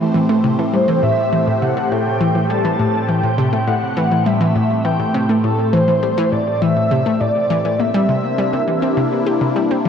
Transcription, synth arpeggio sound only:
0.14 E3
0.29 A3
0.44 C3
0.59 E3
0.73 G3
0.88 E3
1.03 A2
1.33 E3
1.47 A2
1.62 C3
1.77 A3
1.92 A2
2.21 E3
2.35 E3
2.50 G3
2.65 E3
2.79 A2
3.09 E3
3.23 A2
3.38 C3
3.53 A3
3.67 A2
3.97 E3
4.11 E3
4.26 G3
4.41 E3
4.56 A2
4.85 E3
5.00 A2
5.15 C3
5.29 A3
5.44 A2
5.73 E3
5.88 E3
6.03 G3
6.18 E3
6.32 A2
6.62 E3
6.77 A2
6.91 C3
7.06 A3
7.21 A2
7.50 E3
7.65 E3
7.79 A#3
7.94 G3
8.09 C3
8.38 G3
8.53 C3
8.67 E3
8.82 C4
8.97 C3
9.26 G4
9.41 C3
9.56 G3
9.71 C4

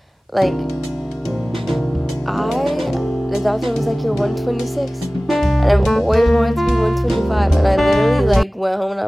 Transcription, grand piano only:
0.41 C2 C3 D#3 D4 F4 A#4
1.24 A#2 F3 D#4 G4 C5
1.67 C2 C3 D#3 D4 F4 A#4
2.34 C3 F3 C4 D#4 A4 F5
2.49 D#5
2.64 D5
2.77 C5
2.86 C2 C3
2.92 F4 G4
2.97 A4
3.75 D3 G4 A4
4.13 C2 C3
4.18 F4 G4
4.24 A4
7.10 G3 C4 F4 A#4
7.51 A3 D4 G4 C5

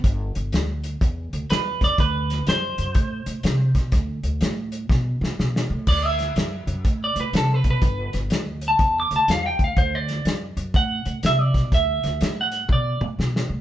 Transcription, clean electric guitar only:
1.50 B4
1.84 D5
2.00 B4
2.49 C5
5.88 D5
6.05 E5
7.04 D5
7.20 B4
7.37 A4
7.54 B4
7.71 B4
8.68 A5
9.00 D6
9.16 A5
9.31 F5
9.46 G5
9.64 F5
9.78 C5
9.95 D5
10.76 F#5
11.26 E5
11.41 D5
11.74 E5
12.41 F#5
12.73 D5

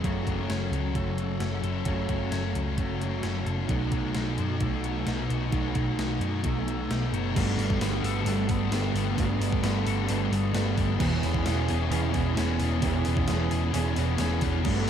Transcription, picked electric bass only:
0.04 F#1
0.27 F#1
0.50 F#1
0.71 C#2
0.95 F#1
1.40 F#1
1.63 F#1
1.86 F#1
2.09 F#1
2.32 F#1
2.55 C#2
2.78 F#1
3.23 F#1
3.46 F#1
3.69 B1
3.92 B1
4.15 B1
4.39 F#2
4.61 B1
5.06 B1
5.29 B1
5.52 B1
5.75 B1
5.98 B1
6.20 F#2
6.44 B1
6.90 B1
7.12 F#1
7.36 G1
7.58 G1
7.80 G1
8.02 G1
8.25 G1
8.49 G1
8.70 G1
8.93 G1
9.18 G1
9.39 G1
9.63 G1
9.87 G1
10.10 G1
10.31 G1
10.54 G1
10.77 G1
11.00 E1
11.23 E1
11.46 E1
11.70 E1
11.91 E1
12.14 E1
12.37 E1
12.60 E1
12.82 E1
13.06 E1
13.29 E1
13.51 E1
13.74 E1
13.97 E1
14.19 E1
14.42 E1
14.65 G1

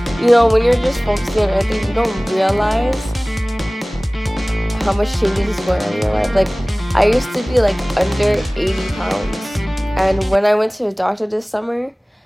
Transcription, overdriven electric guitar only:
0.07 F3
0.18 F3
0.61 F3
0.72 F4
0.83 F3
0.95 A#3
1.06 G#3
1.17 F3
1.39 F3
1.50 F3
1.60 A3
1.72 A3
1.83 D4
1.94 A3
2.38 D4
2.49 G3
2.61 D4
3.16 C4
3.27 A3
3.60 A3
3.71 A3
4.15 A3
4.26 A4
4.37 A3
4.48 A3
5.04 C4
5.14 F3
5.25 F3
5.36 A#3
5.47 F3
5.91 A#3
6.02 D#3
6.13 A#3
6.68 G#3
6.79 F3
7.12 F3
7.24 F3
7.68 F3
7.79 F4
7.90 F3
8.01 F3
8.12 G#3
8.23 C4
8.56 A#3
8.67 A3
8.79 A3
8.90 D4
9.01 A3
9.44 D4
9.55 G3
9.67 D4
10.22 C4

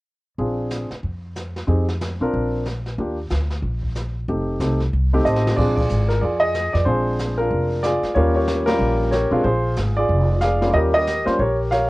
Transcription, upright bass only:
0.39 A#1
0.91 muted upright bass stroke
1.03 F2
1.68 F2
2.20 B1
2.33 A#1
2.98 D#2
3.31 D2
3.62 A#1
4.28 F1
4.60 C2
4.93 C2
5.25 A1
5.57 A#1
5.90 G#1
6.22 F2
6.74 F2
6.86 A#1
7.51 F1
8.03 muted upright bass stroke
8.16 D#2
8.79 A#1
9.31 B1
9.44 A#1
9.77 G#1
10.09 F1
10.73 D#2
11.27 muted upright bass stroke
11.39 A#1

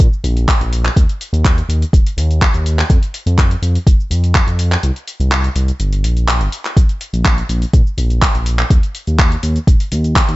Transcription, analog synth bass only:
0.24 A#1
0.60 A#1
0.96 D#2
1.33 D#2
1.69 D#2
1.93 D#1
2.17 D#2
2.54 D#2
2.90 F2
3.26 F2
3.62 F2
3.87 F1
4.11 F2
4.47 F2
4.83 C2
5.20 C2
5.56 C2
5.80 G1
6.04 A#1
6.41 G1
6.76 A#1
7.13 A#1
7.49 A#1
7.73 A#2
7.98 A#1
8.35 A#1
8.70 D#2
9.07 D#2
9.43 D#2
9.67 D#1
9.92 D#2
10.29 D#2

